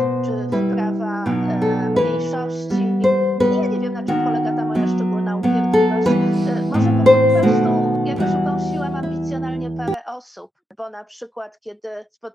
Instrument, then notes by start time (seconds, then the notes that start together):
nylon-string guitar
Already playing: B2 C5
0.52 G3 E4 B4
1.26 B2 F#3 D#4
1.62 A4
1.96 E3 B4
2.70 G3 B3
3.04 C5
3.40 G3 B3 B4
4.08 D#3 F#4
4.75 F#3 B3
5.43 F#3 B3
5.73 A4
6.06 E3 G3 B3 B4
6.74 A2 E3 C4
7.06 C5
7.42 B2 D#3 A3 F#4
8.16 E2 E3 G3 F#4
9.03 E4
9.88 G4